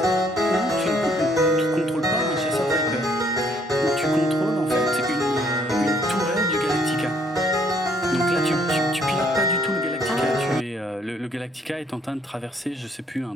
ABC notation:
X:1
M:4/4
L:1/16
Q:1/4=90
K:B
V:1 name="Harpsichord"
F2 E2 c4 B4 d4 | [K:Ebm] B2 A B A2 G F4- F E F G A | B2 c B A c B A G4 B A G F | F F3 G2 A2 B4 G4 |]
V:2 name="Harpsichord" clef=bass
F,2 G, F, E, G, F, E, D,4 F, E, D, C, | [K:Ebm] E, B,,3 C,2 D,2 E,4 C,4 | B,,2 A,,2 F,4 E,4 G,4 | F,2 E, F, E,2 D, =C,4- C, B,, C, D, E, |]